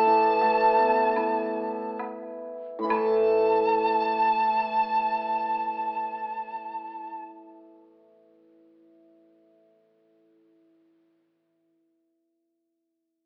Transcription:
0, 0, Header, 1, 5, 480
1, 0, Start_track
1, 0, Tempo, 733496
1, 762, Tempo, 824176
1, 1242, Tempo, 894188
1, 1725, Time_signature, 4, 2, 24, 8
1, 7291, End_track
2, 0, Start_track
2, 0, Title_t, "Dizi"
2, 0, Program_c, 0, 73
2, 0, Note_on_c, 0, 81, 94
2, 1217, Note_off_c, 0, 81, 0
2, 1683, Note_on_c, 0, 83, 78
2, 1738, Note_on_c, 0, 81, 93
2, 1746, Note_off_c, 0, 83, 0
2, 4071, Note_off_c, 0, 81, 0
2, 7291, End_track
3, 0, Start_track
3, 0, Title_t, "Erhu"
3, 0, Program_c, 1, 110
3, 0, Note_on_c, 1, 81, 106
3, 1235, Note_off_c, 1, 81, 0
3, 1718, Note_on_c, 1, 81, 88
3, 4040, Note_off_c, 1, 81, 0
3, 7291, End_track
4, 0, Start_track
4, 0, Title_t, "Hammered dulcimer"
4, 0, Program_c, 2, 15
4, 0, Note_on_c, 2, 45, 72
4, 44, Note_on_c, 2, 52, 54
4, 277, Note_on_c, 2, 57, 54
4, 514, Note_on_c, 2, 59, 57
4, 767, Note_on_c, 2, 64, 53
4, 996, Note_off_c, 2, 52, 0
4, 1235, Note_off_c, 2, 45, 0
4, 1244, Note_off_c, 2, 57, 0
4, 1481, Note_off_c, 2, 59, 0
4, 1671, Note_on_c, 2, 45, 56
4, 1699, Note_on_c, 2, 52, 53
4, 1727, Note_on_c, 2, 57, 56
4, 1728, Note_off_c, 2, 64, 0
4, 5777, Note_off_c, 2, 57, 0
4, 6416, Note_off_c, 2, 45, 0
4, 6444, Note_off_c, 2, 52, 0
4, 7291, End_track
5, 0, Start_track
5, 0, Title_t, "Drums"
5, 270, Note_on_c, 9, 77, 45
5, 335, Note_off_c, 9, 77, 0
5, 761, Note_on_c, 9, 76, 52
5, 819, Note_off_c, 9, 76, 0
5, 1245, Note_on_c, 9, 76, 46
5, 1245, Note_on_c, 9, 77, 49
5, 1298, Note_off_c, 9, 76, 0
5, 1298, Note_off_c, 9, 77, 0
5, 1733, Note_on_c, 9, 76, 85
5, 1787, Note_off_c, 9, 76, 0
5, 7291, End_track
0, 0, End_of_file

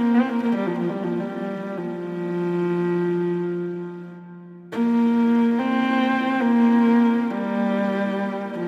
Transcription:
0, 0, Header, 1, 2, 480
1, 0, Start_track
1, 0, Tempo, 500000
1, 8328, End_track
2, 0, Start_track
2, 0, Title_t, "Horsehead fiddle"
2, 0, Program_c, 0, 110
2, 0, Note_on_c, 0, 58, 74
2, 140, Note_on_c, 0, 60, 73
2, 155, Note_off_c, 0, 58, 0
2, 284, Note_on_c, 0, 58, 76
2, 299, Note_off_c, 0, 60, 0
2, 403, Note_off_c, 0, 58, 0
2, 409, Note_on_c, 0, 58, 70
2, 520, Note_off_c, 0, 58, 0
2, 530, Note_on_c, 0, 55, 66
2, 637, Note_on_c, 0, 53, 66
2, 651, Note_off_c, 0, 55, 0
2, 745, Note_off_c, 0, 53, 0
2, 751, Note_on_c, 0, 53, 64
2, 861, Note_on_c, 0, 55, 59
2, 876, Note_off_c, 0, 53, 0
2, 996, Note_on_c, 0, 53, 62
2, 1010, Note_off_c, 0, 55, 0
2, 1150, Note_on_c, 0, 55, 67
2, 1165, Note_off_c, 0, 53, 0
2, 1706, Note_on_c, 0, 53, 65
2, 1720, Note_off_c, 0, 55, 0
2, 3949, Note_off_c, 0, 53, 0
2, 4539, Note_on_c, 0, 58, 82
2, 5363, Note_on_c, 0, 60, 82
2, 5378, Note_off_c, 0, 58, 0
2, 6156, Note_on_c, 0, 58, 87
2, 6171, Note_off_c, 0, 60, 0
2, 7015, Note_on_c, 0, 55, 82
2, 7030, Note_off_c, 0, 58, 0
2, 8247, Note_off_c, 0, 55, 0
2, 8253, Note_on_c, 0, 53, 74
2, 8328, Note_off_c, 0, 53, 0
2, 8328, End_track
0, 0, End_of_file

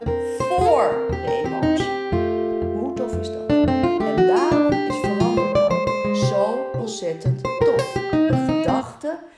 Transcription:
0, 0, Header, 1, 2, 480
1, 0, Start_track
1, 0, Tempo, 515464
1, 44, Time_signature, 4, 2, 24, 8
1, 8217, End_track
2, 0, Start_track
2, 0, Title_t, "Steel-string acoustic guitar"
2, 0, Program_c, 0, 25
2, 58, Note_on_c, 0, 40, 75
2, 58, Note_on_c, 0, 60, 52
2, 71, Note_on_c, 0, 70, 52
2, 371, Note_off_c, 0, 70, 0
2, 375, Note_on_c, 0, 72, 110
2, 498, Note_off_c, 0, 40, 0
2, 530, Note_off_c, 0, 72, 0
2, 540, Note_on_c, 0, 40, 75
2, 571, Note_on_c, 0, 70, 90
2, 851, Note_off_c, 0, 60, 0
2, 854, Note_on_c, 0, 60, 47
2, 979, Note_off_c, 0, 40, 0
2, 1019, Note_on_c, 0, 40, 76
2, 1028, Note_off_c, 0, 70, 0
2, 1047, Note_on_c, 0, 67, 80
2, 1187, Note_off_c, 0, 67, 0
2, 1187, Note_on_c, 0, 70, 86
2, 1336, Note_off_c, 0, 70, 0
2, 1340, Note_off_c, 0, 60, 0
2, 1344, Note_on_c, 0, 60, 43
2, 1355, Note_on_c, 0, 67, 87
2, 1458, Note_off_c, 0, 40, 0
2, 1500, Note_off_c, 0, 67, 0
2, 1509, Note_on_c, 0, 40, 70
2, 1516, Note_on_c, 0, 63, 89
2, 1660, Note_off_c, 0, 63, 0
2, 1676, Note_on_c, 0, 67, 96
2, 1944, Note_off_c, 0, 40, 0
2, 1975, Note_on_c, 0, 41, 69
2, 1976, Note_off_c, 0, 60, 0
2, 1980, Note_on_c, 0, 57, 50
2, 1980, Note_on_c, 0, 65, 48
2, 2417, Note_off_c, 0, 41, 0
2, 2437, Note_on_c, 0, 41, 77
2, 2621, Note_off_c, 0, 67, 0
2, 2749, Note_off_c, 0, 57, 0
2, 2761, Note_on_c, 0, 57, 47
2, 2887, Note_off_c, 0, 41, 0
2, 2914, Note_on_c, 0, 41, 76
2, 3256, Note_on_c, 0, 62, 98
2, 3366, Note_off_c, 0, 41, 0
2, 3386, Note_on_c, 0, 41, 77
2, 3411, Note_off_c, 0, 62, 0
2, 3425, Note_on_c, 0, 60, 99
2, 3559, Note_off_c, 0, 65, 0
2, 3570, Note_on_c, 0, 65, 87
2, 3575, Note_off_c, 0, 60, 0
2, 3714, Note_off_c, 0, 57, 0
2, 3725, Note_off_c, 0, 65, 0
2, 3725, Note_on_c, 0, 57, 49
2, 3729, Note_on_c, 0, 67, 92
2, 3841, Note_off_c, 0, 41, 0
2, 3871, Note_off_c, 0, 57, 0
2, 3886, Note_on_c, 0, 53, 81
2, 3887, Note_off_c, 0, 67, 0
2, 3891, Note_on_c, 0, 66, 85
2, 4062, Note_off_c, 0, 66, 0
2, 4062, Note_on_c, 0, 65, 103
2, 4205, Note_on_c, 0, 62, 113
2, 4214, Note_off_c, 0, 65, 0
2, 4331, Note_off_c, 0, 53, 0
2, 4365, Note_off_c, 0, 62, 0
2, 4370, Note_on_c, 0, 53, 81
2, 4395, Note_on_c, 0, 67, 91
2, 4540, Note_off_c, 0, 67, 0
2, 4562, Note_on_c, 0, 72, 93
2, 4691, Note_on_c, 0, 67, 86
2, 4704, Note_off_c, 0, 72, 0
2, 4707, Note_on_c, 0, 56, 45
2, 4813, Note_off_c, 0, 53, 0
2, 4843, Note_off_c, 0, 67, 0
2, 4843, Note_on_c, 0, 65, 92
2, 4852, Note_on_c, 0, 53, 81
2, 5004, Note_off_c, 0, 65, 0
2, 5004, Note_on_c, 0, 72, 94
2, 5164, Note_off_c, 0, 72, 0
2, 5171, Note_on_c, 0, 74, 90
2, 5294, Note_off_c, 0, 53, 0
2, 5309, Note_off_c, 0, 74, 0
2, 5309, Note_on_c, 0, 53, 74
2, 5313, Note_on_c, 0, 72, 113
2, 5455, Note_off_c, 0, 72, 0
2, 5466, Note_on_c, 0, 72, 108
2, 5618, Note_off_c, 0, 56, 0
2, 5629, Note_on_c, 0, 56, 51
2, 5762, Note_off_c, 0, 53, 0
2, 5782, Note_off_c, 0, 56, 0
2, 5793, Note_on_c, 0, 48, 79
2, 5797, Note_on_c, 0, 67, 49
2, 6244, Note_off_c, 0, 48, 0
2, 6276, Note_on_c, 0, 48, 75
2, 6435, Note_off_c, 0, 72, 0
2, 6725, Note_off_c, 0, 48, 0
2, 6756, Note_on_c, 0, 48, 81
2, 6934, Note_on_c, 0, 72, 106
2, 7079, Note_off_c, 0, 67, 0
2, 7082, Note_on_c, 0, 67, 51
2, 7087, Note_off_c, 0, 72, 0
2, 7091, Note_on_c, 0, 70, 97
2, 7205, Note_off_c, 0, 48, 0
2, 7227, Note_on_c, 0, 48, 77
2, 7252, Note_off_c, 0, 70, 0
2, 7252, Note_on_c, 0, 72, 97
2, 7407, Note_off_c, 0, 67, 0
2, 7407, Note_off_c, 0, 72, 0
2, 7411, Note_on_c, 0, 67, 98
2, 7567, Note_off_c, 0, 67, 0
2, 7571, Note_on_c, 0, 63, 95
2, 7680, Note_off_c, 0, 48, 0
2, 7725, Note_on_c, 0, 48, 75
2, 7727, Note_off_c, 0, 63, 0
2, 7755, Note_on_c, 0, 60, 84
2, 7899, Note_off_c, 0, 60, 0
2, 7903, Note_on_c, 0, 63, 101
2, 8052, Note_off_c, 0, 63, 0
2, 8084, Note_on_c, 0, 60, 111
2, 8169, Note_off_c, 0, 48, 0
2, 8217, Note_off_c, 0, 60, 0
2, 8217, End_track
0, 0, End_of_file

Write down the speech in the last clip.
voor de emotie. Hoe tof is dat? En daarom is verandertaal zo ontzettend tof. De gedachte